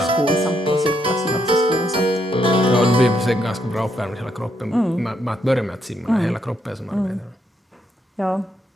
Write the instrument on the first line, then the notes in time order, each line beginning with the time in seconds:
harpsichord
Already playing: B3 E4
0.09 E5
0.27 F#2 D5
0.66 D3
0.86 C#5
1.05 F#3 B4
1.27 G4
1.48 B3 A4
1.72 G4
1.94 F#2 A#4
2.33 B1
2.43 F#2 C#4 E4
2.53 F#3
2.63 B3
2.74 D4
2.84 F#4
2.94 B4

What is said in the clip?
Skonsamt, och cyklar som är också skonsamt. Ja, du blir säkert ganska bra uppvärmd i hela kroppen Mm. med, med att börja med att simma, det är hela kroppen som arbetar. Ja.